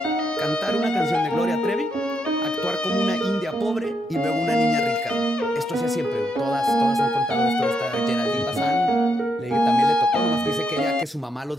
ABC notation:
X:1
M:7/8
L:1/16
Q:1/4=95
K:G#dor
V:1 name="Violin"
f d4 f2 g A4 c2 | d8- d2 z2 e2- | e4 d2 A2 B4 g2- | g4 f2 c2 d4 f2- |
f2 z2 g4 d4 e2 |]
V:2 name="Felt piano"
D2 A2 A,2 A2 A,2 G2 C2 | D2 A2 A,2 A2 A,2 G2 C2 | A,2 A2 A,2 A2 B,2 G2 C2 | A,2 A2 A,2 A2 A,2 G2 C2 |
A,2 A2 A,2 A2 A,2 G2 C2 |]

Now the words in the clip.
Cantar una canción de Gloria Trevi actuar como una india pobre y luego una niña rica. Esto hacía siempre. Todas, todas han contado esto. Esta Geraldine Bazán le dije también le tocó, nomás que dice que ella que su mamá a los